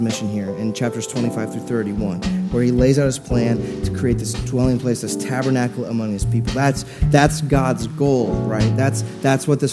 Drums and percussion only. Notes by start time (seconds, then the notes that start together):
0.09 brush sweep, snare
1.16 brush sweep, snare
2.22 brush sweep, snare
3.28 brush sweep
4.34 brush sweep, snare
5.42 brush sweep, snare
6.47 brush sweep, snare
7.18 snare
7.54 brush sweep
8.60 brush sweep, snare